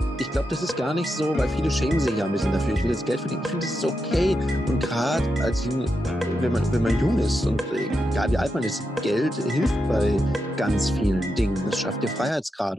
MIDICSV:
0, 0, Header, 1, 6, 480
1, 0, Start_track
1, 0, Key_signature, -5, "major"
1, 0, Tempo, 689655
1, 962, Time_signature, 4, 2, 24, 8
1, 8559, End_track
2, 0, Start_track
2, 0, Title_t, "Synth texture"
2, 0, Program_c, 0, 99
2, 0, Note_on_c, 0, 87, 84
2, 4818, Note_off_c, 0, 87, 0
2, 8559, End_track
3, 0, Start_track
3, 0, Title_t, "Hollow-body jazz guitar"
3, 0, Program_c, 1, 26
3, 0, Note_on_c, 1, 60, 69
3, 0, Note_on_c, 1, 63, 58
3, 0, Note_on_c, 1, 65, 61
3, 0, Note_on_c, 1, 70, 74
3, 919, Note_off_c, 1, 60, 0
3, 929, Note_off_c, 1, 63, 0
3, 934, Note_off_c, 1, 65, 0
3, 937, Note_on_c, 1, 58, 83
3, 944, Note_off_c, 1, 70, 0
3, 956, Note_on_c, 1, 61, 72
3, 968, Note_on_c, 1, 65, 72
3, 983, Note_on_c, 1, 68, 84
3, 1642, Note_off_c, 1, 58, 0
3, 1651, Note_off_c, 1, 61, 0
3, 1657, Note_off_c, 1, 65, 0
3, 1661, Note_on_c, 1, 58, 69
3, 1665, Note_off_c, 1, 68, 0
3, 1679, Note_on_c, 1, 61, 67
3, 1693, Note_on_c, 1, 65, 66
3, 1710, Note_on_c, 1, 68, 78
3, 2844, Note_off_c, 1, 58, 0
3, 2853, Note_off_c, 1, 61, 0
3, 2860, Note_off_c, 1, 65, 0
3, 2860, Note_on_c, 1, 58, 93
3, 2869, Note_off_c, 1, 68, 0
3, 2877, Note_on_c, 1, 61, 90
3, 2897, Note_on_c, 1, 65, 83
3, 2911, Note_on_c, 1, 68, 107
3, 3564, Note_off_c, 1, 58, 0
3, 3572, Note_off_c, 1, 61, 0
3, 3572, Note_on_c, 1, 58, 66
3, 3582, Note_off_c, 1, 65, 0
3, 3586, Note_on_c, 1, 61, 61
3, 3589, Note_off_c, 1, 68, 0
3, 3604, Note_on_c, 1, 65, 63
3, 3618, Note_on_c, 1, 70, 72
3, 4760, Note_off_c, 1, 58, 0
3, 4766, Note_off_c, 1, 61, 0
3, 4776, Note_off_c, 1, 65, 0
3, 4779, Note_on_c, 1, 60, 76
3, 4783, Note_off_c, 1, 70, 0
3, 4798, Note_on_c, 1, 63, 69
3, 4811, Note_on_c, 1, 65, 70
3, 4828, Note_on_c, 1, 68, 84
3, 5483, Note_off_c, 1, 60, 0
3, 5492, Note_off_c, 1, 63, 0
3, 5499, Note_off_c, 1, 65, 0
3, 5499, Note_on_c, 1, 60, 74
3, 5508, Note_off_c, 1, 68, 0
3, 5513, Note_on_c, 1, 63, 66
3, 5529, Note_on_c, 1, 65, 64
3, 5548, Note_on_c, 1, 68, 81
3, 6683, Note_off_c, 1, 60, 0
3, 6690, Note_off_c, 1, 63, 0
3, 6698, Note_off_c, 1, 65, 0
3, 6699, Note_on_c, 1, 60, 94
3, 6707, Note_off_c, 1, 68, 0
3, 6713, Note_on_c, 1, 63, 87
3, 6730, Note_on_c, 1, 65, 92
3, 6747, Note_on_c, 1, 68, 113
3, 7403, Note_off_c, 1, 60, 0
3, 7410, Note_off_c, 1, 63, 0
3, 7418, Note_off_c, 1, 65, 0
3, 7421, Note_on_c, 1, 60, 68
3, 7427, Note_off_c, 1, 68, 0
3, 7433, Note_on_c, 1, 63, 64
3, 7449, Note_on_c, 1, 65, 62
3, 7468, Note_on_c, 1, 70, 73
3, 8559, Note_off_c, 1, 60, 0
3, 8559, Note_off_c, 1, 63, 0
3, 8559, Note_off_c, 1, 65, 0
3, 8559, Note_off_c, 1, 70, 0
3, 8559, End_track
4, 0, Start_track
4, 0, Title_t, "Ambient pad"
4, 0, Program_c, 2, 92
4, 0, Note_on_c, 2, 49, 74
4, 0, Note_on_c, 2, 53, 71
4, 0, Note_on_c, 2, 56, 66
4, 0, Note_on_c, 2, 63, 82
4, 935, Note_off_c, 2, 56, 0
4, 938, Note_off_c, 2, 53, 0
4, 967, Note_on_c, 2, 56, 73
4, 969, Note_on_c, 2, 58, 73
4, 972, Note_on_c, 2, 51, 70
4, 2857, Note_off_c, 2, 63, 0
4, 2877, Note_on_c, 2, 65, 88
4, 4776, Note_off_c, 2, 49, 0
4, 4777, Note_off_c, 2, 56, 0
4, 4777, Note_off_c, 2, 58, 0
4, 4779, Note_off_c, 2, 51, 0
4, 4780, Note_off_c, 2, 65, 0
4, 4807, Note_on_c, 2, 49, 79
4, 4807, Note_on_c, 2, 56, 72
4, 4810, Note_on_c, 2, 60, 74
4, 4810, Note_on_c, 2, 63, 84
4, 4813, Note_on_c, 2, 53, 70
4, 8559, Note_off_c, 2, 49, 0
4, 8559, Note_off_c, 2, 53, 0
4, 8559, Note_off_c, 2, 56, 0
4, 8559, Note_off_c, 2, 60, 0
4, 8559, Note_off_c, 2, 63, 0
4, 8559, End_track
5, 0, Start_track
5, 0, Title_t, "Fingered electric bass"
5, 0, Program_c, 3, 33
5, 957, Note_on_c, 3, 37, 90
5, 1267, Note_off_c, 3, 37, 0
5, 1328, Note_on_c, 3, 37, 96
5, 1409, Note_off_c, 3, 37, 0
5, 1684, Note_on_c, 3, 37, 93
5, 1857, Note_off_c, 3, 37, 0
5, 1918, Note_on_c, 3, 41, 73
5, 2009, Note_off_c, 3, 41, 0
5, 2879, Note_on_c, 3, 37, 97
5, 3188, Note_off_c, 3, 37, 0
5, 3250, Note_on_c, 3, 37, 98
5, 3330, Note_off_c, 3, 37, 0
5, 3604, Note_on_c, 3, 37, 94
5, 3777, Note_off_c, 3, 37, 0
5, 4081, Note_on_c, 3, 32, 92
5, 4208, Note_on_c, 3, 41, 100
5, 4218, Note_off_c, 3, 32, 0
5, 4562, Note_on_c, 3, 32, 81
5, 4573, Note_off_c, 3, 41, 0
5, 4736, Note_off_c, 3, 32, 0
5, 4800, Note_on_c, 3, 37, 96
5, 5108, Note_off_c, 3, 37, 0
5, 5168, Note_on_c, 3, 37, 95
5, 5249, Note_off_c, 3, 37, 0
5, 5519, Note_on_c, 3, 37, 98
5, 5694, Note_off_c, 3, 37, 0
5, 5760, Note_on_c, 3, 41, 77
5, 5850, Note_off_c, 3, 41, 0
5, 6720, Note_on_c, 3, 37, 99
5, 7028, Note_off_c, 3, 37, 0
5, 7081, Note_on_c, 3, 37, 97
5, 7166, Note_off_c, 3, 37, 0
5, 7437, Note_on_c, 3, 37, 101
5, 7613, Note_off_c, 3, 37, 0
5, 8559, End_track
6, 0, Start_track
6, 0, Title_t, "Drums"
6, 0, Note_on_c, 9, 36, 107
6, 7, Note_on_c, 9, 82, 43
6, 67, Note_off_c, 9, 36, 0
6, 76, Note_off_c, 9, 82, 0
6, 130, Note_on_c, 9, 46, 51
6, 130, Note_on_c, 9, 75, 77
6, 131, Note_on_c, 9, 82, 21
6, 200, Note_off_c, 9, 46, 0
6, 200, Note_off_c, 9, 75, 0
6, 200, Note_off_c, 9, 82, 0
6, 237, Note_on_c, 9, 36, 97
6, 241, Note_on_c, 9, 82, 67
6, 306, Note_off_c, 9, 36, 0
6, 311, Note_off_c, 9, 82, 0
6, 368, Note_on_c, 9, 37, 27
6, 368, Note_on_c, 9, 46, 41
6, 369, Note_on_c, 9, 82, 31
6, 438, Note_off_c, 9, 37, 0
6, 438, Note_off_c, 9, 46, 0
6, 438, Note_off_c, 9, 82, 0
6, 482, Note_on_c, 9, 37, 92
6, 482, Note_on_c, 9, 46, 53
6, 482, Note_on_c, 9, 82, 41
6, 551, Note_off_c, 9, 37, 0
6, 551, Note_off_c, 9, 46, 0
6, 552, Note_off_c, 9, 82, 0
6, 611, Note_on_c, 9, 82, 19
6, 680, Note_off_c, 9, 82, 0
6, 724, Note_on_c, 9, 46, 39
6, 724, Note_on_c, 9, 75, 78
6, 725, Note_on_c, 9, 82, 73
6, 787, Note_off_c, 9, 46, 0
6, 787, Note_on_c, 9, 46, 51
6, 794, Note_off_c, 9, 75, 0
6, 794, Note_off_c, 9, 82, 0
6, 851, Note_off_c, 9, 46, 0
6, 851, Note_on_c, 9, 46, 43
6, 851, Note_on_c, 9, 82, 30
6, 920, Note_off_c, 9, 46, 0
6, 921, Note_off_c, 9, 82, 0
6, 957, Note_on_c, 9, 36, 101
6, 966, Note_on_c, 9, 46, 50
6, 966, Note_on_c, 9, 82, 40
6, 1027, Note_off_c, 9, 36, 0
6, 1035, Note_off_c, 9, 46, 0
6, 1036, Note_off_c, 9, 82, 0
6, 1091, Note_on_c, 9, 82, 19
6, 1161, Note_off_c, 9, 82, 0
6, 1203, Note_on_c, 9, 82, 73
6, 1273, Note_off_c, 9, 82, 0
6, 1329, Note_on_c, 9, 46, 46
6, 1329, Note_on_c, 9, 75, 77
6, 1329, Note_on_c, 9, 82, 29
6, 1398, Note_off_c, 9, 46, 0
6, 1398, Note_off_c, 9, 75, 0
6, 1399, Note_off_c, 9, 82, 0
6, 1444, Note_on_c, 9, 37, 98
6, 1444, Note_on_c, 9, 46, 57
6, 1445, Note_on_c, 9, 82, 40
6, 1514, Note_off_c, 9, 37, 0
6, 1514, Note_off_c, 9, 46, 0
6, 1514, Note_off_c, 9, 82, 0
6, 1567, Note_on_c, 9, 82, 21
6, 1637, Note_off_c, 9, 82, 0
6, 1682, Note_on_c, 9, 82, 68
6, 1751, Note_off_c, 9, 82, 0
6, 1809, Note_on_c, 9, 46, 45
6, 1809, Note_on_c, 9, 82, 31
6, 1878, Note_off_c, 9, 46, 0
6, 1879, Note_off_c, 9, 82, 0
6, 1919, Note_on_c, 9, 36, 103
6, 1921, Note_on_c, 9, 75, 82
6, 1922, Note_on_c, 9, 82, 43
6, 1988, Note_off_c, 9, 36, 0
6, 1991, Note_off_c, 9, 75, 0
6, 1992, Note_off_c, 9, 82, 0
6, 2045, Note_on_c, 9, 46, 52
6, 2045, Note_on_c, 9, 82, 21
6, 2115, Note_off_c, 9, 46, 0
6, 2115, Note_off_c, 9, 82, 0
6, 2160, Note_on_c, 9, 82, 72
6, 2229, Note_off_c, 9, 82, 0
6, 2286, Note_on_c, 9, 46, 45
6, 2287, Note_on_c, 9, 82, 31
6, 2356, Note_off_c, 9, 46, 0
6, 2356, Note_off_c, 9, 82, 0
6, 2401, Note_on_c, 9, 37, 95
6, 2401, Note_on_c, 9, 46, 52
6, 2401, Note_on_c, 9, 82, 38
6, 2471, Note_off_c, 9, 37, 0
6, 2471, Note_off_c, 9, 46, 0
6, 2471, Note_off_c, 9, 82, 0
6, 2525, Note_on_c, 9, 75, 78
6, 2525, Note_on_c, 9, 82, 19
6, 2594, Note_off_c, 9, 75, 0
6, 2595, Note_off_c, 9, 82, 0
6, 2638, Note_on_c, 9, 46, 41
6, 2639, Note_on_c, 9, 82, 73
6, 2702, Note_off_c, 9, 46, 0
6, 2702, Note_on_c, 9, 46, 52
6, 2708, Note_off_c, 9, 82, 0
6, 2768, Note_off_c, 9, 46, 0
6, 2768, Note_on_c, 9, 46, 42
6, 2769, Note_on_c, 9, 82, 30
6, 2838, Note_off_c, 9, 46, 0
6, 2838, Note_off_c, 9, 82, 0
6, 2880, Note_on_c, 9, 36, 108
6, 2881, Note_on_c, 9, 46, 54
6, 2881, Note_on_c, 9, 82, 40
6, 2950, Note_off_c, 9, 36, 0
6, 2951, Note_off_c, 9, 46, 0
6, 2951, Note_off_c, 9, 82, 0
6, 3008, Note_on_c, 9, 82, 18
6, 3077, Note_off_c, 9, 82, 0
6, 3122, Note_on_c, 9, 46, 31
6, 3122, Note_on_c, 9, 75, 82
6, 3123, Note_on_c, 9, 82, 77
6, 3192, Note_off_c, 9, 46, 0
6, 3192, Note_off_c, 9, 75, 0
6, 3192, Note_off_c, 9, 82, 0
6, 3251, Note_on_c, 9, 46, 45
6, 3251, Note_on_c, 9, 82, 31
6, 3320, Note_off_c, 9, 46, 0
6, 3321, Note_off_c, 9, 82, 0
6, 3363, Note_on_c, 9, 37, 97
6, 3363, Note_on_c, 9, 46, 58
6, 3363, Note_on_c, 9, 82, 44
6, 3433, Note_off_c, 9, 37, 0
6, 3433, Note_off_c, 9, 46, 0
6, 3433, Note_off_c, 9, 82, 0
6, 3490, Note_on_c, 9, 82, 20
6, 3559, Note_off_c, 9, 82, 0
6, 3602, Note_on_c, 9, 46, 31
6, 3603, Note_on_c, 9, 82, 68
6, 3672, Note_off_c, 9, 46, 0
6, 3673, Note_off_c, 9, 82, 0
6, 3730, Note_on_c, 9, 46, 43
6, 3730, Note_on_c, 9, 75, 78
6, 3731, Note_on_c, 9, 82, 30
6, 3800, Note_off_c, 9, 46, 0
6, 3800, Note_off_c, 9, 75, 0
6, 3801, Note_off_c, 9, 82, 0
6, 3840, Note_on_c, 9, 36, 102
6, 3845, Note_on_c, 9, 82, 42
6, 3910, Note_off_c, 9, 36, 0
6, 3915, Note_off_c, 9, 82, 0
6, 3972, Note_on_c, 9, 46, 57
6, 3972, Note_on_c, 9, 82, 20
6, 4041, Note_off_c, 9, 46, 0
6, 4042, Note_off_c, 9, 82, 0
6, 4080, Note_on_c, 9, 36, 102
6, 4085, Note_on_c, 9, 46, 32
6, 4085, Note_on_c, 9, 82, 70
6, 4149, Note_off_c, 9, 36, 0
6, 4154, Note_off_c, 9, 46, 0
6, 4155, Note_off_c, 9, 82, 0
6, 4210, Note_on_c, 9, 37, 31
6, 4210, Note_on_c, 9, 46, 44
6, 4211, Note_on_c, 9, 82, 31
6, 4280, Note_off_c, 9, 37, 0
6, 4280, Note_off_c, 9, 46, 0
6, 4280, Note_off_c, 9, 82, 0
6, 4324, Note_on_c, 9, 37, 98
6, 4324, Note_on_c, 9, 46, 57
6, 4324, Note_on_c, 9, 75, 80
6, 4325, Note_on_c, 9, 82, 38
6, 4394, Note_off_c, 9, 37, 0
6, 4394, Note_off_c, 9, 46, 0
6, 4394, Note_off_c, 9, 75, 0
6, 4394, Note_off_c, 9, 82, 0
6, 4447, Note_on_c, 9, 82, 19
6, 4517, Note_off_c, 9, 82, 0
6, 4561, Note_on_c, 9, 46, 43
6, 4561, Note_on_c, 9, 82, 72
6, 4623, Note_off_c, 9, 46, 0
6, 4623, Note_on_c, 9, 46, 54
6, 4631, Note_off_c, 9, 82, 0
6, 4687, Note_off_c, 9, 46, 0
6, 4687, Note_on_c, 9, 46, 44
6, 4687, Note_on_c, 9, 82, 29
6, 4756, Note_off_c, 9, 46, 0
6, 4757, Note_off_c, 9, 82, 0
6, 4800, Note_on_c, 9, 36, 114
6, 4800, Note_on_c, 9, 46, 55
6, 4800, Note_on_c, 9, 75, 80
6, 4801, Note_on_c, 9, 82, 45
6, 4869, Note_off_c, 9, 36, 0
6, 4870, Note_off_c, 9, 46, 0
6, 4870, Note_off_c, 9, 75, 0
6, 4870, Note_off_c, 9, 82, 0
6, 4930, Note_on_c, 9, 82, 20
6, 5000, Note_off_c, 9, 82, 0
6, 5044, Note_on_c, 9, 82, 82
6, 5114, Note_off_c, 9, 82, 0
6, 5171, Note_on_c, 9, 46, 44
6, 5171, Note_on_c, 9, 82, 32
6, 5240, Note_off_c, 9, 46, 0
6, 5241, Note_off_c, 9, 82, 0
6, 5282, Note_on_c, 9, 37, 107
6, 5282, Note_on_c, 9, 46, 60
6, 5283, Note_on_c, 9, 82, 45
6, 5352, Note_off_c, 9, 37, 0
6, 5352, Note_off_c, 9, 46, 0
6, 5352, Note_off_c, 9, 82, 0
6, 5411, Note_on_c, 9, 75, 79
6, 5412, Note_on_c, 9, 82, 23
6, 5481, Note_off_c, 9, 75, 0
6, 5481, Note_off_c, 9, 82, 0
6, 5523, Note_on_c, 9, 82, 79
6, 5592, Note_off_c, 9, 82, 0
6, 5648, Note_on_c, 9, 46, 44
6, 5649, Note_on_c, 9, 82, 35
6, 5718, Note_off_c, 9, 46, 0
6, 5718, Note_off_c, 9, 82, 0
6, 5760, Note_on_c, 9, 36, 122
6, 5764, Note_on_c, 9, 82, 44
6, 5829, Note_off_c, 9, 36, 0
6, 5833, Note_off_c, 9, 82, 0
6, 5890, Note_on_c, 9, 46, 60
6, 5891, Note_on_c, 9, 82, 23
6, 5960, Note_off_c, 9, 46, 0
6, 5960, Note_off_c, 9, 82, 0
6, 6003, Note_on_c, 9, 75, 71
6, 6003, Note_on_c, 9, 82, 73
6, 6073, Note_off_c, 9, 75, 0
6, 6073, Note_off_c, 9, 82, 0
6, 6129, Note_on_c, 9, 46, 48
6, 6129, Note_on_c, 9, 82, 33
6, 6198, Note_off_c, 9, 46, 0
6, 6199, Note_off_c, 9, 82, 0
6, 6244, Note_on_c, 9, 37, 100
6, 6244, Note_on_c, 9, 46, 57
6, 6245, Note_on_c, 9, 82, 46
6, 6314, Note_off_c, 9, 37, 0
6, 6314, Note_off_c, 9, 46, 0
6, 6314, Note_off_c, 9, 82, 0
6, 6371, Note_on_c, 9, 82, 21
6, 6441, Note_off_c, 9, 82, 0
6, 6486, Note_on_c, 9, 46, 43
6, 6486, Note_on_c, 9, 82, 81
6, 6547, Note_off_c, 9, 46, 0
6, 6547, Note_on_c, 9, 46, 54
6, 6556, Note_off_c, 9, 82, 0
6, 6611, Note_off_c, 9, 46, 0
6, 6611, Note_on_c, 9, 46, 45
6, 6611, Note_on_c, 9, 75, 77
6, 6611, Note_on_c, 9, 82, 32
6, 6680, Note_off_c, 9, 46, 0
6, 6680, Note_off_c, 9, 75, 0
6, 6681, Note_off_c, 9, 82, 0
6, 6719, Note_on_c, 9, 36, 121
6, 6723, Note_on_c, 9, 46, 59
6, 6723, Note_on_c, 9, 82, 45
6, 6789, Note_off_c, 9, 36, 0
6, 6792, Note_off_c, 9, 46, 0
6, 6793, Note_off_c, 9, 82, 0
6, 6849, Note_on_c, 9, 82, 20
6, 6919, Note_off_c, 9, 82, 0
6, 6963, Note_on_c, 9, 82, 86
6, 7032, Note_off_c, 9, 82, 0
6, 7088, Note_on_c, 9, 46, 44
6, 7089, Note_on_c, 9, 82, 35
6, 7158, Note_off_c, 9, 46, 0
6, 7158, Note_off_c, 9, 82, 0
6, 7202, Note_on_c, 9, 37, 105
6, 7202, Note_on_c, 9, 46, 57
6, 7202, Note_on_c, 9, 75, 72
6, 7203, Note_on_c, 9, 82, 47
6, 7272, Note_off_c, 9, 37, 0
6, 7272, Note_off_c, 9, 46, 0
6, 7272, Note_off_c, 9, 75, 0
6, 7272, Note_off_c, 9, 82, 0
6, 7328, Note_on_c, 9, 82, 23
6, 7398, Note_off_c, 9, 82, 0
6, 7445, Note_on_c, 9, 82, 77
6, 7515, Note_off_c, 9, 82, 0
6, 7570, Note_on_c, 9, 46, 43
6, 7570, Note_on_c, 9, 82, 36
6, 7640, Note_off_c, 9, 46, 0
6, 7640, Note_off_c, 9, 82, 0
6, 7679, Note_on_c, 9, 36, 120
6, 7687, Note_on_c, 9, 82, 46
6, 7749, Note_off_c, 9, 36, 0
6, 7757, Note_off_c, 9, 82, 0
6, 7811, Note_on_c, 9, 46, 59
6, 7811, Note_on_c, 9, 75, 72
6, 7811, Note_on_c, 9, 82, 24
6, 7880, Note_off_c, 9, 46, 0
6, 7880, Note_off_c, 9, 75, 0
6, 7881, Note_off_c, 9, 82, 0
6, 7919, Note_on_c, 9, 36, 109
6, 7923, Note_on_c, 9, 82, 74
6, 7989, Note_off_c, 9, 36, 0
6, 7993, Note_off_c, 9, 82, 0
6, 8046, Note_on_c, 9, 37, 31
6, 8046, Note_on_c, 9, 46, 44
6, 8046, Note_on_c, 9, 82, 34
6, 8115, Note_off_c, 9, 37, 0
6, 8115, Note_off_c, 9, 46, 0
6, 8116, Note_off_c, 9, 82, 0
6, 8161, Note_on_c, 9, 37, 103
6, 8161, Note_on_c, 9, 46, 55
6, 8162, Note_on_c, 9, 82, 46
6, 8231, Note_off_c, 9, 37, 0
6, 8231, Note_off_c, 9, 46, 0
6, 8231, Note_off_c, 9, 82, 0
6, 8288, Note_on_c, 9, 82, 21
6, 8358, Note_off_c, 9, 82, 0
6, 8401, Note_on_c, 9, 46, 39
6, 8401, Note_on_c, 9, 75, 73
6, 8401, Note_on_c, 9, 82, 83
6, 8462, Note_off_c, 9, 46, 0
6, 8462, Note_on_c, 9, 46, 52
6, 8470, Note_off_c, 9, 75, 0
6, 8471, Note_off_c, 9, 82, 0
6, 8526, Note_off_c, 9, 46, 0
6, 8526, Note_on_c, 9, 46, 43
6, 8526, Note_on_c, 9, 82, 34
6, 8559, Note_off_c, 9, 46, 0
6, 8559, Note_off_c, 9, 82, 0
6, 8559, End_track
0, 0, End_of_file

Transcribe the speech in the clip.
ich glaube, das ist gar nicht so, weil viele schämen sich ja ein bisschen dafür. Ich will jetzt Geld verdienen. Ich finde, das ist okay. Und gerade als junge, wenn man, wenn man jung ist und egal wie alt man ist, Geld hilft bei ganz vielen Dingen. Es schafft dir Freiheitsgrad.